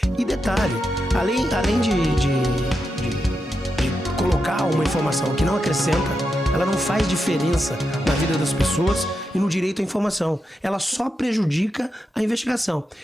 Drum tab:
CC |----------------|----------------|----------------|----------------|
HH |x-xxxxxxx-xxx-xx|x-xxxxxxx-xxx-xx|x-xxxxxxx-xxx-xx|x-xxxxxxx-xxx-xx|
SD |----o-------o---|----o-------o---|----o-------o---|----o-------o---|
BD |o---o---o---o---|o---o---o---o---|o---o---o---o---|o---o---o---o---|

CC |--x-------------|
HH |----------------|
SD |o---------------|
BD |o-o-------------|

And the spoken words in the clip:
E detalhe, além, além de, de, de, de colocar uma informação que não acrescenta, ela não faz diferença na vida das pessoas e no direito à informação. Ela só prejudica a investigação.